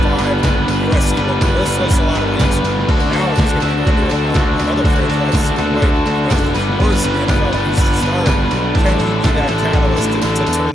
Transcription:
Already playing: picked electric bass G1, overdriven electric guitar G3 B3 D4 B4
0.07 tambourine
0.18 picked electric bass G1, overdriven electric guitar B3 D4 B4, ride, tambourine
0.43 picked electric bass G1, overdriven electric guitar G3 B3 D4 B4, kick, snare, ride, tambourine
0.68 picked electric bass G1, ride, tambourine
0.92 picked electric bass G1, overdriven electric guitar G3 B3 D4 B4, kick, ride, tambourine
1.17 picked electric bass G1, overdriven electric guitar B3 D4 B4, ride, tambourine
1.41 picked electric bass G1, overdriven electric guitar G3 B3 D4 B4, kick, snare, ride, tambourine
1.66 picked electric bass G1, overdriven electric guitar B3 D4 B4, ride, tambourine
1.79 snare, tambourine
1.90 picked electric bass G1, overdriven electric guitar G3 B3 D4 B4, kick, ride, tambourine
2.03 tambourine
2.15 picked electric bass G1, overdriven electric guitar B3 D4 B4, ride, tambourine
2.28 tambourine
2.39 picked electric bass G1, overdriven electric guitar G3 B3 D4, kick, snare, ride, tambourine
2.44 overdriven electric guitar B4
2.64 picked electric bass G1, ride, tambourine
2.78 snare
2.88 picked electric bass D2, overdriven electric guitar D3 D4 F#4 A4, kick, crash
3.00 tambourine
3.13 picked electric bass D2, overdriven electric guitar D4 F#4 A4, ride
3.36 picked electric bass D2, overdriven electric guitar D3 D4, kick, snare, ride, tambourine
3.40 overdriven electric guitar F#4 A4
3.60 picked electric bass D2, overdriven electric guitar F#4 A4, ride, tambourine
3.65 overdriven electric guitar D4
3.86 picked electric bass D2, overdriven electric guitar D3 D4 F#4 A4, kick, ride
3.98 tambourine
4.10 picked electric bass D2, overdriven electric guitar F#4 A4, ride, tambourine
4.14 overdriven electric guitar D4
4.34 picked electric bass D2, overdriven electric guitar D3 D4 F#4 A4, kick, snare, ride, tambourine
4.59 picked electric bass D2, ride, tambourine
4.74 snare
4.84 picked electric bass D2, overdriven electric guitar D3 D4 F#4 A4, kick, ride
4.96 tambourine
5.09 picked electric bass D2, overdriven electric guitar D4 F#4 A4, ride
5.32 picked electric bass D2, overdriven electric guitar D3 D4 F#4, kick, snare, ride, tambourine
5.36 overdriven electric guitar A4
5.56 picked electric bass D2, overdriven electric guitar D4 F#4 A4, ride, tambourine
5.71 snare
5.82 picked electric bass D2, overdriven electric guitar D3 D4 F#4 A4, kick, ride
5.94 tambourine
6.05 picked electric bass D2, overdriven electric guitar D4 F#4 A4, ride, tambourine
6.30 picked electric bass F#1, overdriven electric guitar D3 D4 F#4 A4, kick, snare, ride, tambourine
6.54 picked electric bass G1, overdriven electric guitar G3 B3 D4 B4, ride, tambourine
6.69 snare
6.78 picked electric bass G1, overdriven electric guitar G3 B3 D4 B4, kick, crash
6.92 tambourine
7.04 picked electric bass G1, overdriven electric guitar B3 D4 B4, ride
7.28 picked electric bass G1, overdriven electric guitar G3 B3 D4 B4, kick, snare, ride, tambourine
7.52 picked electric bass G1, overdriven electric guitar B3 D4 B4, ride, tambourine
7.67 snare
7.77 picked electric bass G1, overdriven electric guitar G3 B3 D4 B4, kick, ride
7.90 tambourine
8.01 picked electric bass G1, overdriven electric guitar B3 D4 B4, ride, tambourine
8.26 picked electric bass G1, overdriven electric guitar G3 B3 D4 B4, kick, snare, ride, tambourine
8.51 picked electric bass B1, ride, tambourine
8.73 picked electric bass A1, overdriven electric guitar A2 D3 D4 E4 A4, kick, ride, tambourine
8.86 tambourine
8.99 picked electric bass A1, overdriven electric guitar D4 E4 A4, ride, tambourine
9.12 tambourine
9.24 picked electric bass A1, overdriven electric guitar D3 D4 E4 A4, kick, snare, ride, tambourine
9.48 picked electric bass A1, overdriven electric guitar E4 A4, ride, tambourine
9.52 overdriven electric guitar D4
9.62 snare
9.73 picked electric bass A1, overdriven electric guitar A2 D3 D4 E4 A4, kick, ride
9.85 tambourine
9.96 picked electric bass A1, overdriven electric guitar D4 E4 A4, ride, tambourine
10.09 tambourine
10.21 picked electric bass A1, overdriven electric guitar D3 D4 E4 A4, ride, tambourine
10.34 tambourine
10.46 picked electric bass E2, ride, tambourine

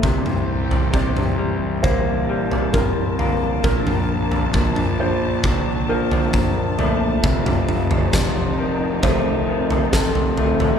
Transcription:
Already playing: string section A#2, felt piano D5
0.03 fingered electric bass C2, clean electric guitar C3, string section E3 C4 G4, kick, floor tom
0.26 mid tom
0.71 floor tom
0.93 clean electric guitar C3, felt piano D5, kick, floor tom
1.17 mid tom
1.38 clean electric guitar G3
1.83 clean electric guitar A#3, felt piano C5, string section A5, kick, floor tom
2.29 clean electric guitar G3
2.51 floor tom
2.73 clean electric guitar C3, felt piano A#4, kick, mid tom
3.19 clean electric guitar A#3, floor tom
3.62 fingered electric bass A#1, clean electric guitar A#2, string section F3 D4, felt piano A#4, kick, floor tom
3.87 mid tom
4.32 floor tom
4.54 clean electric guitar A#2, kick, floor tom
4.76 mid tom
5.00 clean electric guitar F3, felt piano C5
5.43 kick, floor tom
5.89 clean electric guitar F3, felt piano A#4
6.11 floor tom
6.33 clean electric guitar A#2, kick, mid tom
6.78 clean electric guitar A3, felt piano D5, floor tom
7.22 fingered electric bass F1, clean electric guitar F2, string section C4 D#4, kick, floor tom
7.46 floor tom, mid tom
7.69 mid tom
7.91 floor tom
8.13 clean electric guitar C3, felt piano D5, kick, snare, floor tom
8.58 clean electric guitar D#3
9.03 clean electric guitar A3, felt piano C5, kick, floor tom
9.49 clean electric guitar D#3
9.70 floor tom
9.93 clean electric guitar C3, felt piano A4, kick, snare
10.15 floor tom
10.37 clean electric guitar A3, floor tom
10.60 floor tom

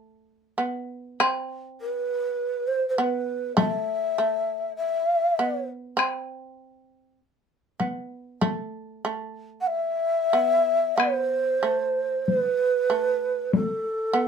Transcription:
Already playing: shamisen A3
0.58 shamisen B3
1.20 shamisen C4, taiko rim
1.81 shakuhachi B4
2.67 shakuhachi C5
2.89 shakuhachi C5
2.96 shamisen B3, shakuhachi B4
3.57 shamisen A3, shakuhachi E5, taiko high
4.18 shamisen A3
4.77 shakuhachi E5
5.39 shamisen B3
5.97 shamisen C4, taiko rim
7.80 shamisen B3, taiko high
8.41 shamisen A3, taiko high
9.05 shamisen A3
9.61 shakuhachi F#5
9.67 shakuhachi E5
10.33 shamisen B3
10.97 shamisen B3, shakuhachi C5, taiko rim
11.63 shamisen A3
12.26 shakuhachi C5, taiko high
12.37 shakuhachi B4
12.90 shamisen A3
13.53 shakuhachi A4, taiko high
14.13 shamisen B3

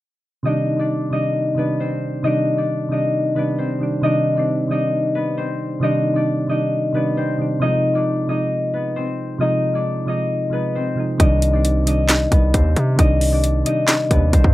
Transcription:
0.43 synth keys C3 D#3 G3, harp D#4 D#5
0.47 synth keys D4
0.77 synth keys C3 D#3 G3, harp D4 D5
0.81 synth keys D4
1.10 synth keys C3 D#3 G3, harp D#4 D#5
1.14 synth keys D4
1.55 synth keys C3 D#3 G3, harp B3 B4
1.59 synth keys D4
1.80 harp C4 C5
2.23 synth keys C3 D#3 G3, harp D#4 D#5
2.27 synth keys D4
2.56 synth keys C3 D#3 G3, harp D4 D5
2.60 synth keys D4
2.89 synth keys C3 D#3 G3, harp D#5
2.93 synth keys D4, harp D#4
3.35 synth keys C3 D#3 G3, harp B3 B4
3.39 synth keys D4
3.58 harp C4 C5
3.79 synth keys C3 D#3 G3
3.83 synth keys D4
4.02 synth keys C3 D#3 G3, harp D#4 D#5
4.06 synth keys D4
4.35 synth keys C3 D#3 G3, harp D4 D5
4.39 synth keys C4
4.68 synth keys C3 D#3 G3, harp D#4 D#5
4.72 synth keys D4
5.15 harp B3 B4
5.37 harp C4 C5
5.80 synth keys C3 D#3 G3, harp D#4 D#5
5.84 synth keys D4
6.14 synth keys C3 D#3 G3, harp D4 D5
6.18 synth keys D4
6.48 synth keys C3 D#3 G3, harp D#4 D#5
6.52 synth keys D4
6.93 synth keys C3 D#3 G3, harp B3 B4
6.97 synth keys D4
7.17 harp C4 C5
7.37 synth keys C3 D#3 G3
7.42 synth keys D4
7.60 synth keys C3 F3 G#3, harp D#4 D#5
7.64 synth keys D#4
7.94 synth keys C3 F3 G#3, harp D4 D5
7.98 synth keys D#4
8.27 synth keys C3 F3 G#3, harp D#4 D#5
8.32 synth keys D#4
8.74 harp B3 B4
8.96 harp C4 C5
9.38 synth keys C3 F3 G#3, harp D#4 D#5
9.43 synth keys D#4
9.72 synth keys C3 F3 G#3, harp D4 D5
9.77 synth keys D#4
10.06 synth keys C3 F3 G#3, harp D#4 D#5
10.10 synth keys D#4
10.50 synth keys C3 F3 G#3, harp B3 B4
10.54 synth keys D#4
10.75 harp C4 C5
10.96 synth keys C3 F3 G#3
11.00 synth keys D#4
11.18 808-style bass C2, synth keys C3 D#3 G3, harp D#4 D#5, kick, closed hi-hat
11.22 synth keys D4
11.42 closed hi-hat
11.52 synth keys C3 D#3 G3, harp D4 D5
11.56 synth keys C4
11.65 closed hi-hat
11.84 synth keys C3 D#3 G3, harp D#4 D#5, closed hi-hat
11.88 synth keys D4
12.09 snare, clap, closed hi-hat
12.32 808-style bass C2, harp B3 B4, kick, closed hi-hat
12.54 808-style bass D#2, harp C4 C5, kick, closed hi-hat
12.76 808-style bass C3, closed hi-hat
12.96 808-style bass C2, synth keys C3 D#3 G3, harp D#4 D#5, kick, closed hi-hat
13.00 synth keys D4
13.21 open hi-hat
13.30 synth keys C3 D#3 G3, harp D4 D5
13.35 synth keys D4
13.44 closed hi-hat
13.64 synth keys C3 D#3 G3, harp D#4 D#5, closed hi-hat
13.68 synth keys D4
13.88 snare, clap, closed hi-hat
14.09 808-style bass D#2, synth keys C3 D#3 G3, harp B3 B4, kick, closed hi-hat
14.13 synth keys D4
14.33 808-style bass C2, harp C4 C5, kick, closed hi-hat
14.44 808-style bass G2, kick

